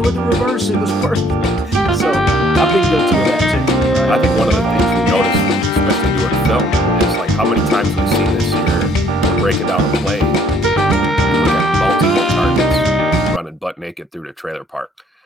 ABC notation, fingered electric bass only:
X:1
M:4/4
L:1/16
Q:1/4=108
K:Cdor
V:1 name="Fingered electric bass" clef=bass
F,,2 G,,, z G,,3 G,,,3 B,,, z G,,, G,,, z G,,, | C,, E,,2 z C,, z G,, z B,,, C, C,,2 C,, z B,,,2- | B,,,4- B,,, z G,,2 z G,, z C,,2 C,, D,, z | G,,, B,,,2 z G,,, z D,, z F,,, G,, G,,,2 G,,, z F,,,2- |
F,,,4- F,,, z D,,2 z D,, z G,,,2 G,,, G,, z | C,, E,,2 z C,, z G,, z B,,, C, C,,2 C,, z B,,,2 |]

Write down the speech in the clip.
with the reverse? It was working." so I've been guilty of that too, right? I think There's one of the things we notice, especially doing film, is like how many times we've seen this year. We're breaking down a play, and you look at multiple targets running butt naked through the trailer park,